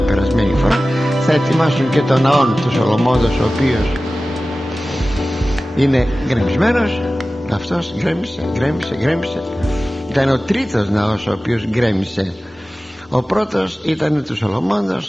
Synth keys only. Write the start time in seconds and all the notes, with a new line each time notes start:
Already playing: G3 C4 D4 E4 B4
1.91 G3 C4 D4 E4 F#4
2.72 G3 C4 D4 E4 B4
3.13 E2 G3 B3 D4 F#4 A4
5.16 E2 G3 B3 D4 F#4 A4
6.37 E2 G3 B3 D4 F#4 B4
7.02 E2 G3 B3 D4 F#4 B4
8.40 E2 F#3 B3 D4 F#4 A4
8.47 G3
8.82 B4 E5
9.06 A4 D5
9.23 F#4 B4
9.46 E4 A4
9.56 E2 G3
9.61 B3 D4
9.67 F#4 A4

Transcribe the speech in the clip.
περασμένη φορά θα ετοιμάσουν και τον ναόν του Σολομώντος ο οποίος είναι γκρεμισμένος. Αυτός γκρέμισε, γκρέμισε, γκρέμισε. Ήταν ο τρίτος ναός ο οποίος γκρέμισε. Ο πρώτος ήταν του Σολομώντος